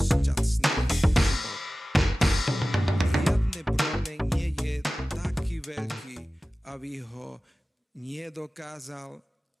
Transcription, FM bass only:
0.11 0.33 C#2 loud
0.37 0.59 A1 medium
0.77 0.88 B1 medium
0.90 1.02 E1 loud
1.04 1.14 F1 loud
1.16 1.34 F#1 loud
1.95 2.13 F#1 loud
2.21 2.40 F#1 loud
3.27 3.49 A1 loud
3.67 3.77 A1 loud
3.93 4.04 G1 loud
4.19 4.30 A1 loud
4.32 4.54 C#2 medium
4.58 4.80 B1 medium
4.99 5.09 C2 medium
5.11 5.23 G1 loud
5.25 5.35 G#1 medium
5.37 5.59 A1 loud
5.77 5.99 A2 medium
6.16 6.38 E2 medium
6.42 6.65 A1 medium
6.69 6.91 B1 medium
7.09 7.19 C2 loud
7.21 7.33 G1 medium
7.35 7.46 G#1 loud

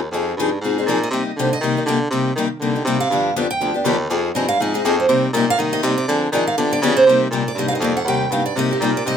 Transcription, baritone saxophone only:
0.00 0.11 D#2 medium
0.11 0.37 F2 medium
0.37 0.60 G2 medium
0.61 0.86 G#2 medium
0.86 1.10 A#2 loud
1.11 1.24 C3 medium
1.25 1.31 C3 soft
1.36 1.60 D3 medium
1.61 1.86 D#3 medium
1.86 2.10 D3 loud
2.11 2.35 C3 medium
2.36 2.48 D#3 medium
2.49 2.55 D#3 soft
2.59 2.84 D3 medium
2.85 3.09 C3 medium
3.10 3.34 G2 medium
3.35 3.48 F2 medium
3.49 3.55 F2 soft
3.60 3.73 D2 medium
3.74 3.80 D2 soft
3.84 4.09 D#2 loud
4.09 4.34 F2 medium
4.34 4.59 G2 medium
4.60 4.84 G#2 medium
4.84 5.08 F2 loud
5.08 5.33 C3 medium
5.33 5.57 A#2 medium
5.58 5.82 D#3 medium
5.83 6.07 C3 loud
6.08 6.31 D3 medium
6.32 6.56 D#3 medium
6.57 6.81 D3 medium
6.82 7.05 C#3 loud
7.06 7.30 C3 medium
7.30 7.54 A#2 medium
7.55 7.79 G2 medium
7.79 8.04 F2 medium
8.04 8.29 D#2 medium
8.30 8.55 G2 medium
8.55 8.79 C3 medium
8.80 9.05 A#2 loud
9.05 9.16 C3 medium

